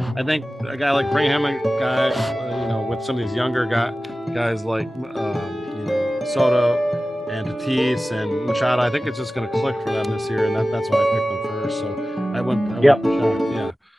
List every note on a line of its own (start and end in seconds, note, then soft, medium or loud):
0.07 0.56 A2 medium
0.42 1.11 C#5 soft
0.60 1.08 A2 medium
0.94 1.45 G4 medium
1.11 1.61 A2 medium
1.11 1.64 A4 medium
1.46 2.16 G4 soft
1.64 2.13 A2 medium
1.64 1.95 C#5 medium
1.97 2.10 C#5 medium
2.10 2.15 D#5 medium
2.16 2.67 A2 medium
2.16 4.28 E5 loud
2.51 3.55 G4 soft
2.69 3.19 A2 medium
3.22 3.71 A2 medium
3.22 4.09 E4 medium
3.56 4.26 G4 soft
3.75 4.24 A2 medium
4.09 4.28 E4 soft
4.27 4.76 E3 medium
4.27 5.16 E4 medium
4.80 5.29 E3 medium
5.16 5.35 G4 medium
5.33 5.82 E3 medium
5.33 6.40 G#4 loud
5.67 6.37 D4 soft
5.86 6.35 E3 medium
5.86 6.20 C5 medium
6.21 6.38 D5 loud
6.38 6.87 E3 medium
6.38 7.77 D5 loud
6.73 7.25 G#4 soft
6.92 7.41 E3 medium
7.27 8.48 G#4 soft
7.45 7.93 E3 medium
7.45 8.30 D4 soft
7.77 8.29 B4 loud
7.96 8.45 E3 medium
8.29 8.47 D4 soft
8.29 8.48 A4 loud
8.48 8.98 A2 medium
8.48 8.80 C#5 medium
8.81 9.53 C#5 medium
9.02 9.51 A2 medium
9.35 9.86 G4 soft
9.53 10.03 A2 medium
9.53 9.69 A4 loud
9.87 10.92 G4 medium
10.08 10.56 A2 medium
10.38 10.57 A4 medium
10.58 11.08 A2 medium
10.58 10.92 A4 medium
10.92 11.64 C#5 medium
11.11 11.60 A2 medium
11.44 12.69 G#4 medium
11.64 12.13 E3 medium
11.64 11.96 D4 soft
11.97 12.67 D4 soft
12.17 12.50 F#3 medium
12.50 12.69 G#3 medium
12.69 13.18 A2 medium
12.69 13.02 E4 soft
13.03 13.21 C#4 medium
13.03 13.54 E4 soft
13.03 13.21 A4 medium
13.21 13.70 A2 medium
13.21 13.38 C#4 medium
13.21 13.39 A4 medium
13.39 13.57 C#4 medium
13.39 13.57 A4 medium
13.55 13.64 E4 medium
13.55 13.70 G4 medium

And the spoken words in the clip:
I think a guy like bring him a guy, uh, you know, with some of these younger guy, guys like um, you know Soto and Tatis and Machado. I think it's just going to click for them this year, and that that's why I picked them first. So I went I yep. went shocked. Yeah,